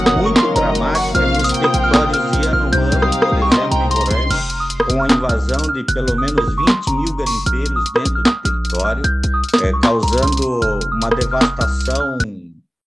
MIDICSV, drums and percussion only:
0, 0, Header, 1, 2, 480
1, 0, Start_track
1, 0, Tempo, 394737
1, 1395, Time_signature, 4, 2, 24, 8
1, 14884, End_track
2, 0, Start_track
2, 0, Title_t, "Drums"
2, 75, Note_on_c, 9, 37, 101
2, 75, Note_on_c, 9, 38, 70
2, 197, Note_off_c, 9, 37, 0
2, 197, Note_off_c, 9, 38, 0
2, 435, Note_on_c, 9, 38, 124
2, 435, Note_on_c, 9, 42, 83
2, 448, Note_on_c, 9, 39, 101
2, 557, Note_off_c, 9, 38, 0
2, 557, Note_off_c, 9, 42, 0
2, 569, Note_off_c, 9, 39, 0
2, 678, Note_on_c, 9, 42, 76
2, 799, Note_off_c, 9, 42, 0
2, 913, Note_on_c, 9, 42, 77
2, 1034, Note_off_c, 9, 42, 0
2, 1153, Note_on_c, 9, 46, 91
2, 1275, Note_off_c, 9, 46, 0
2, 1396, Note_on_c, 9, 42, 78
2, 1518, Note_off_c, 9, 42, 0
2, 1635, Note_on_c, 9, 42, 45
2, 1695, Note_off_c, 9, 42, 0
2, 1695, Note_on_c, 9, 42, 56
2, 1755, Note_off_c, 9, 42, 0
2, 1755, Note_on_c, 9, 42, 66
2, 1815, Note_off_c, 9, 42, 0
2, 1815, Note_on_c, 9, 42, 78
2, 1876, Note_off_c, 9, 42, 0
2, 1876, Note_on_c, 9, 42, 81
2, 1995, Note_on_c, 9, 37, 98
2, 1997, Note_off_c, 9, 42, 0
2, 2114, Note_on_c, 9, 42, 85
2, 2117, Note_off_c, 9, 37, 0
2, 2235, Note_off_c, 9, 42, 0
2, 2354, Note_on_c, 9, 38, 126
2, 2355, Note_on_c, 9, 42, 84
2, 2367, Note_on_c, 9, 39, 103
2, 2476, Note_off_c, 9, 38, 0
2, 2476, Note_off_c, 9, 42, 0
2, 2489, Note_off_c, 9, 39, 0
2, 2597, Note_on_c, 9, 42, 81
2, 2719, Note_off_c, 9, 42, 0
2, 2835, Note_on_c, 9, 42, 65
2, 2954, Note_off_c, 9, 42, 0
2, 2954, Note_on_c, 9, 42, 65
2, 3076, Note_off_c, 9, 42, 0
2, 3315, Note_on_c, 9, 42, 78
2, 3437, Note_off_c, 9, 42, 0
2, 3550, Note_on_c, 9, 42, 79
2, 3671, Note_off_c, 9, 42, 0
2, 3676, Note_on_c, 9, 37, 71
2, 3796, Note_on_c, 9, 42, 75
2, 3798, Note_off_c, 9, 37, 0
2, 3915, Note_on_c, 9, 37, 100
2, 3918, Note_off_c, 9, 42, 0
2, 4037, Note_off_c, 9, 37, 0
2, 4275, Note_on_c, 9, 38, 126
2, 4276, Note_on_c, 9, 42, 82
2, 4288, Note_on_c, 9, 39, 101
2, 4397, Note_off_c, 9, 38, 0
2, 4397, Note_off_c, 9, 42, 0
2, 4410, Note_off_c, 9, 39, 0
2, 4518, Note_on_c, 9, 42, 80
2, 4639, Note_off_c, 9, 42, 0
2, 4755, Note_on_c, 9, 42, 80
2, 4815, Note_off_c, 9, 42, 0
2, 4815, Note_on_c, 9, 42, 66
2, 4875, Note_off_c, 9, 42, 0
2, 4875, Note_on_c, 9, 42, 55
2, 4935, Note_off_c, 9, 42, 0
2, 4935, Note_on_c, 9, 42, 46
2, 4993, Note_off_c, 9, 42, 0
2, 4993, Note_on_c, 9, 42, 88
2, 5114, Note_off_c, 9, 42, 0
2, 5235, Note_on_c, 9, 49, 94
2, 5236, Note_on_c, 9, 42, 77
2, 5356, Note_off_c, 9, 49, 0
2, 5357, Note_off_c, 9, 42, 0
2, 5470, Note_on_c, 9, 42, 72
2, 5592, Note_off_c, 9, 42, 0
2, 5716, Note_on_c, 9, 42, 79
2, 5835, Note_on_c, 9, 37, 96
2, 5837, Note_off_c, 9, 42, 0
2, 5954, Note_on_c, 9, 42, 81
2, 5957, Note_off_c, 9, 37, 0
2, 6076, Note_off_c, 9, 42, 0
2, 6195, Note_on_c, 9, 38, 124
2, 6195, Note_on_c, 9, 42, 80
2, 6208, Note_on_c, 9, 39, 102
2, 6317, Note_off_c, 9, 38, 0
2, 6317, Note_off_c, 9, 42, 0
2, 6330, Note_off_c, 9, 39, 0
2, 6438, Note_on_c, 9, 42, 79
2, 6560, Note_off_c, 9, 42, 0
2, 6675, Note_on_c, 9, 42, 46
2, 6735, Note_off_c, 9, 42, 0
2, 6735, Note_on_c, 9, 42, 56
2, 6795, Note_off_c, 9, 42, 0
2, 6795, Note_on_c, 9, 42, 68
2, 6855, Note_off_c, 9, 42, 0
2, 6855, Note_on_c, 9, 42, 78
2, 6977, Note_off_c, 9, 42, 0
2, 7156, Note_on_c, 9, 42, 76
2, 7278, Note_off_c, 9, 42, 0
2, 7390, Note_on_c, 9, 42, 78
2, 7512, Note_off_c, 9, 42, 0
2, 7636, Note_on_c, 9, 42, 73
2, 7755, Note_on_c, 9, 37, 98
2, 7757, Note_off_c, 9, 42, 0
2, 7877, Note_off_c, 9, 37, 0
2, 8115, Note_on_c, 9, 38, 127
2, 8115, Note_on_c, 9, 42, 79
2, 8128, Note_on_c, 9, 39, 99
2, 8237, Note_off_c, 9, 38, 0
2, 8237, Note_off_c, 9, 42, 0
2, 8250, Note_off_c, 9, 39, 0
2, 8358, Note_on_c, 9, 42, 75
2, 8479, Note_off_c, 9, 42, 0
2, 8593, Note_on_c, 9, 42, 76
2, 8715, Note_off_c, 9, 42, 0
2, 8833, Note_on_c, 9, 46, 88
2, 8955, Note_off_c, 9, 46, 0
2, 9076, Note_on_c, 9, 42, 76
2, 9198, Note_off_c, 9, 42, 0
2, 9311, Note_on_c, 9, 42, 69
2, 9432, Note_off_c, 9, 42, 0
2, 9556, Note_on_c, 9, 42, 77
2, 9676, Note_on_c, 9, 37, 97
2, 9678, Note_off_c, 9, 42, 0
2, 9795, Note_on_c, 9, 42, 83
2, 9798, Note_off_c, 9, 37, 0
2, 9916, Note_off_c, 9, 42, 0
2, 10036, Note_on_c, 9, 38, 119
2, 10036, Note_on_c, 9, 42, 80
2, 10049, Note_on_c, 9, 39, 100
2, 10157, Note_off_c, 9, 38, 0
2, 10158, Note_off_c, 9, 42, 0
2, 10170, Note_off_c, 9, 39, 0
2, 10279, Note_on_c, 9, 42, 78
2, 10400, Note_off_c, 9, 42, 0
2, 10516, Note_on_c, 9, 42, 45
2, 10575, Note_off_c, 9, 42, 0
2, 10575, Note_on_c, 9, 42, 57
2, 10635, Note_off_c, 9, 42, 0
2, 10635, Note_on_c, 9, 42, 68
2, 10695, Note_off_c, 9, 42, 0
2, 10695, Note_on_c, 9, 42, 79
2, 10817, Note_off_c, 9, 42, 0
2, 10996, Note_on_c, 9, 42, 76
2, 11118, Note_off_c, 9, 42, 0
2, 11230, Note_on_c, 9, 42, 79
2, 11352, Note_off_c, 9, 42, 0
2, 11475, Note_on_c, 9, 42, 44
2, 11535, Note_off_c, 9, 42, 0
2, 11535, Note_on_c, 9, 42, 55
2, 11595, Note_off_c, 9, 42, 0
2, 11595, Note_on_c, 9, 37, 97
2, 11595, Note_on_c, 9, 38, 67
2, 11595, Note_on_c, 9, 42, 69
2, 11655, Note_off_c, 9, 42, 0
2, 11655, Note_on_c, 9, 42, 77
2, 11717, Note_off_c, 9, 37, 0
2, 11717, Note_off_c, 9, 38, 0
2, 11776, Note_off_c, 9, 42, 0
2, 11955, Note_on_c, 9, 38, 124
2, 11955, Note_on_c, 9, 42, 84
2, 11967, Note_on_c, 9, 39, 99
2, 12076, Note_off_c, 9, 38, 0
2, 12076, Note_off_c, 9, 42, 0
2, 12089, Note_off_c, 9, 39, 0
2, 12195, Note_on_c, 9, 42, 62
2, 12255, Note_off_c, 9, 42, 0
2, 12255, Note_on_c, 9, 42, 66
2, 12315, Note_off_c, 9, 42, 0
2, 12315, Note_on_c, 9, 42, 68
2, 12375, Note_off_c, 9, 42, 0
2, 12375, Note_on_c, 9, 42, 67
2, 12434, Note_off_c, 9, 42, 0
2, 12434, Note_on_c, 9, 42, 64
2, 12495, Note_off_c, 9, 42, 0
2, 12495, Note_on_c, 9, 42, 64
2, 12555, Note_off_c, 9, 42, 0
2, 12555, Note_on_c, 9, 42, 65
2, 12615, Note_off_c, 9, 42, 0
2, 12615, Note_on_c, 9, 42, 64
2, 12673, Note_off_c, 9, 42, 0
2, 12673, Note_on_c, 9, 42, 90
2, 12794, Note_off_c, 9, 42, 0
2, 12915, Note_on_c, 9, 42, 76
2, 13037, Note_off_c, 9, 42, 0
2, 13150, Note_on_c, 9, 42, 72
2, 13271, Note_off_c, 9, 42, 0
2, 13396, Note_on_c, 9, 42, 78
2, 13515, Note_on_c, 9, 37, 97
2, 13517, Note_off_c, 9, 42, 0
2, 13634, Note_on_c, 9, 42, 84
2, 13637, Note_off_c, 9, 37, 0
2, 13755, Note_off_c, 9, 42, 0
2, 13875, Note_on_c, 9, 38, 123
2, 13875, Note_on_c, 9, 42, 84
2, 13888, Note_on_c, 9, 39, 100
2, 13996, Note_off_c, 9, 38, 0
2, 13997, Note_off_c, 9, 42, 0
2, 14009, Note_off_c, 9, 39, 0
2, 14118, Note_on_c, 9, 42, 78
2, 14239, Note_off_c, 9, 42, 0
2, 14355, Note_on_c, 9, 42, 47
2, 14414, Note_off_c, 9, 42, 0
2, 14414, Note_on_c, 9, 42, 57
2, 14474, Note_off_c, 9, 42, 0
2, 14474, Note_on_c, 9, 42, 69
2, 14534, Note_off_c, 9, 42, 0
2, 14534, Note_on_c, 9, 42, 77
2, 14656, Note_off_c, 9, 42, 0
2, 14835, Note_on_c, 9, 42, 78
2, 14884, Note_off_c, 9, 42, 0
2, 14884, End_track
0, 0, End_of_file